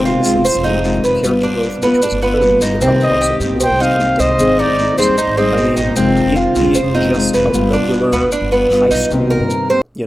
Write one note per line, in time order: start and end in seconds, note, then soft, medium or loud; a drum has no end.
0.00 0.14 F1 medium
0.00 0.24 C3 medium
0.00 0.24 D#3 medium
0.00 0.24 G#3 medium
0.00 0.23 C4 medium
0.00 0.24 F4 medium
0.05 0.44 F4 medium
0.05 short guiro medium
0.05 maracas soft
0.24 0.34 C2 medium
0.24 0.43 D#3 medium
0.24 0.43 G#3 medium
0.24 0.44 C4 medium
0.24 0.44 F4 medium
0.24 short guiro medium
0.24 maracas medium
0.35 0.54 F1 medium
0.44 0.64 C5 medium
0.44 muted nylon-string guitar stroke medium
0.44 long guiro medium
0.44 maracas medium
0.55 1.02 F1 medium
0.64 0.82 D#3 medium
0.64 0.83 G#3 medium
0.64 0.84 C4 medium
0.64 1.03 D#4 medium
0.64 0.83 F4 medium
0.64 maracas soft
0.83 1.23 D#3 medium
0.83 1.23 G#3 medium
0.83 1.23 C4 medium
0.83 1.23 F4 medium
0.83 short guiro medium
0.83 maracas soft
1.04 1.23 F1 medium
1.04 1.42 B4 medium
1.04 short guiro medium
1.04 maracas medium
1.23 1.52 G1 medium
1.23 1.85 G3 medium
1.23 1.82 B3 medium
1.23 1.81 F4 medium
1.23 long guiro medium
1.23 maracas medium
1.43 1.82 D4 medium
1.43 maracas soft
1.53 1.72 G1 medium
1.63 short guiro medium
1.63 maracas soft
1.82 1.92 D2 medium
1.82 2.02 B3 medium
1.82 2.02 F4 medium
1.82 short guiro medium
1.82 maracas medium
1.92 2.11 G1 medium
2.02 2.22 D4 medium
2.02 muted nylon-string guitar stroke medium
2.02 long guiro medium
2.02 maracas medium
2.12 2.59 G1 medium
2.22 2.61 B3 medium
2.22 2.41 B3 medium
2.22 2.41 F4 medium
2.22 maracas soft
2.41 2.80 G3 medium
2.41 2.81 B3 soft
2.41 2.81 F4 medium
2.41 short guiro medium
2.41 maracas soft
2.61 2.80 G1 loud
2.61 2.81 D#4 medium
2.61 short guiro medium
2.61 maracas medium
2.81 3.09 C2 loud
2.81 3.40 C3 medium
2.81 3.40 D#3 medium
2.81 3.40 A#3 medium
2.81 3.20 C4 medium
2.81 3.40 C4 medium
2.81 3.40 G4 medium
2.81 long guiro medium
2.81 maracas medium
3.01 3.39 D#5 loud
3.01 maracas soft
3.10 3.30 C2 medium
3.21 3.59 G4 medium
3.21 short guiro medium
3.21 maracas soft
3.40 3.50 G2 medium
3.40 3.59 D#3 medium
3.40 3.59 A#3 medium
3.40 3.60 C4 medium
3.40 3.59 G4 medium
3.40 short guiro medium
3.40 maracas medium
3.50 3.69 C2 medium
3.60 3.80 C5 medium
3.60 3.83 G5 loud
3.60 muted nylon-string guitar stroke medium
3.60 long guiro medium
3.60 maracas medium
3.70 4.17 C2 medium
3.79 3.98 D#3 medium
3.79 3.98 A#3 medium
3.79 3.99 C4 medium
3.79 4.19 D#4 medium
3.79 3.99 G4 medium
3.79 4.22 F5 medium
3.79 maracas soft
3.99 4.37 D#3 soft
3.99 4.38 A#3 medium
3.99 4.38 C4 medium
3.99 4.39 G4 medium
3.99 short guiro medium
3.99 maracas soft
4.19 4.38 C2 loud
4.19 4.58 C5 medium
4.19 4.61 D#5 medium
4.19 short guiro medium
4.19 maracas medium
4.39 4.67 G#1 loud
4.39 4.97 D#3 medium
4.39 4.99 C4 medium
4.39 4.98 D#4 medium
4.39 4.98 G#4 medium
4.39 long guiro medium
4.39 maracas medium
4.59 4.97 D#4 medium
4.59 4.98 D5 loud
4.59 maracas soft
4.69 4.87 G#1 medium
4.79 short guiro medium
4.79 maracas soft
4.98 5.07 D#2 medium
4.98 5.17 G3 medium
4.98 5.17 C4 medium
4.98 5.17 D#4 medium
4.98 5.17 G#4 medium
4.98 5.40 C5 medium
4.98 short guiro medium
4.98 maracas medium
5.08 5.27 G#1 medium
5.18 5.37 D#4 medium
5.18 muted nylon-string guitar stroke medium
5.18 long guiro medium
5.18 maracas medium
5.27 5.74 G#1 loud
5.37 5.57 G3 soft
5.37 5.76 C4 medium
5.37 5.56 C4 medium
5.37 5.57 D#4 medium
5.37 5.56 G#4 medium
5.37 5.77 D#5 medium
5.37 maracas soft
5.57 5.96 C4 medium
5.57 5.96 D#4 medium
5.57 5.96 G#4 medium
5.57 short guiro medium
5.57 maracas soft
5.76 5.95 G#1 loud
5.76 5.96 D#4 medium
5.76 short guiro medium
5.76 maracas medium
5.96 6.25 F1 loud
5.96 6.55 C3 medium
5.96 6.55 D#3 medium
5.96 6.55 G#3 medium
5.96 6.35 C4 medium
5.96 6.55 C4 medium
5.96 6.55 F4 medium
5.96 long guiro medium
5.96 maracas medium
6.16 maracas soft
6.26 6.45 F1 medium
6.36 6.74 F4 medium
6.36 short guiro medium
6.36 maracas soft
6.55 6.64 C2 medium
6.55 6.74 D#3 medium
6.55 6.74 G#3 medium
6.55 6.75 C4 medium
6.55 6.74 F4 medium
6.55 short guiro medium
6.55 maracas medium
6.65 6.84 F1 medium
6.74 6.94 C5 medium
6.74 muted nylon-string guitar stroke medium
6.74 long guiro medium
6.74 maracas medium
6.84 7.31 F1 medium
6.94 7.13 D#3 medium
6.94 7.14 G#3 medium
6.94 7.14 C4 medium
6.94 7.33 D#4 medium
6.94 7.13 F4 medium
6.94 maracas soft
7.14 7.53 D#3 soft
7.14 7.52 G#3 medium
7.14 7.53 C4 medium
7.14 7.53 F4 medium
7.14 short guiro medium
7.14 maracas soft
7.34 7.53 F1 loud
7.34 7.72 B4 medium
7.34 short guiro medium
7.34 maracas medium
7.53 7.82 G1 loud
7.53 8.11 G3 medium
7.53 8.12 B3 medium
7.53 8.11 F4 medium
7.53 long guiro medium
7.53 maracas medium
7.73 8.11 D4 medium
7.73 maracas soft
7.83 8.02 G1 medium
7.93 short guiro medium
7.93 maracas soft
8.12 8.21 D2 medium
8.12 8.32 B3 medium
8.12 8.31 B3 medium
8.12 8.31 F4 medium
8.12 short guiro medium
8.12 maracas medium
8.22 8.41 G1 medium
8.32 8.51 D4 medium
8.32 muted nylon-string guitar stroke medium
8.32 long guiro medium
8.32 maracas medium
8.42 8.70 G1 loud
8.52 8.90 B3 medium
8.52 8.71 B3 soft
8.52 8.71 F4 medium
8.52 maracas soft
8.71 8.89 G1 medium
8.71 9.10 G3 medium
8.71 9.10 B3 medium
8.71 9.11 F4 medium
8.71 short guiro medium
8.71 maracas soft
8.91 9.09 B1 medium
8.91 9.10 D#4 medium
8.91 short guiro medium
8.91 maracas medium
9.10 9.39 C2 medium
9.10 9.69 C3 medium
9.10 9.69 D#3 medium
9.10 9.69 A#3 medium
9.10 9.70 C4 medium
9.10 9.69 G4 medium
9.10 maracas medium
9.30 9.67 A#4 medium
9.30 maracas soft
9.40 9.78 G2 medium
9.50 maracas medium
9.69 9.82 D#3 medium
9.69 9.82 A#3 medium
9.69 9.82 C4 medium
9.69 9.82 G4 medium
9.69 9.82 C5 medium
9.69 maracas soft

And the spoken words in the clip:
of innocence and, and character growth, which was incredibly easy to come across when the world is coming down around your ears. I mean, it being just a regular high school, you